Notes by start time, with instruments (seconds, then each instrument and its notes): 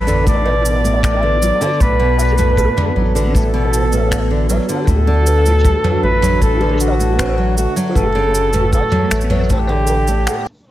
Already playing: analog synth bass A1, ambient pad B3 F#4 A4 D5, flugelhorn B4, celesta B4
0.07 nylon-string guitar D3, mid tom, cabasa
0.26 nylon-string guitar A2, flugelhorn D5, kick, cabasa
0.45 nylon-string guitar B2, celesta B4
0.65 cabasa
0.84 nylon-string guitar A2, cabasa
1.03 flugelhorn D5, finger snap, kick, cabasa
1.23 nylon-string guitar D3, celesta B4
1.42 nylon-string guitar F#3, cabasa
1.61 nylon-string guitar D3, cabasa
1.80 analog synth bass B1, nylon-string guitar A2, flugelhorn B4, celesta B4, kick, cabasa
1.99 nylon-string guitar B2
2.19 cabasa
2.38 nylon-string guitar A2, mid tom, cabasa
2.57 celesta B4, kick, cabasa
2.77 nylon-string guitar D3, mid tom
2.96 analog synth bass A1, nylon-string guitar F#3
3.15 nylon-string guitar D3, celesta B4, cabasa
3.34 nylon-string guitar A2, flugelhorn A4, kick, cabasa
3.54 nylon-string guitar B2
3.73 cabasa
3.92 nylon-string guitar A2, celesta B4, cabasa
4.11 finger snap, kick, cabasa
4.31 nylon-string guitar D3
4.50 nylon-string guitar F#3, celesta B4, cabasa
4.69 nylon-string guitar D3, cabasa
4.87 analog synth bass D2, nylon-string guitar A2, ambient pad D3 D4 F#4, flugelhorn A4, kick, cabasa
5.07 nylon-string guitar D3
5.26 celesta B4, cabasa
5.46 nylon-string guitar A2, cabasa
5.65 kick, cabasa
5.84 nylon-string guitar F#3, celesta B4, mid tom
6.03 analog synth bass A1, nylon-string guitar A3, flugelhorn B4
6.22 nylon-string guitar F#3, mid tom, cabasa
6.42 nylon-string guitar A2, flugelhorn A4, kick, cabasa
6.61 nylon-string guitar D3, celesta B4
6.80 flugelhorn F#4, cabasa
6.99 nylon-string guitar A2, cabasa
7.19 celesta B4, finger snap, kick, cabasa
7.38 nylon-string guitar F#3
7.57 nylon-string guitar A3, flugelhorn F#4, cabasa
7.76 nylon-string guitar F#3, cabasa
7.95 analog synth bass F#1, nylon-string guitar A2, ambient pad F#3 F#4 C#5, flugelhorn A4, celesta B4, kick, cabasa
8.15 nylon-string guitar C#3
8.35 cabasa
8.53 nylon-string guitar A2, celesta B4, mid tom, cabasa
8.73 flugelhorn A4, kick, cabasa
8.92 nylon-string guitar F#3, mid tom
9.11 analog synth bass A1, nylon-string guitar A3, finger snap, cabasa
9.21 cabasa
9.30 nylon-string guitar F#3, celesta B4, mid tom
9.49 nylon-string guitar A2, ambient pad A3 E4 G4 D5, flugelhorn G4, kick, cabasa
9.69 nylon-string guitar D3
9.87 celesta A4, cabasa
10.07 nylon-string guitar A2, cabasa
10.27 celesta F#5, finger snap, cabasa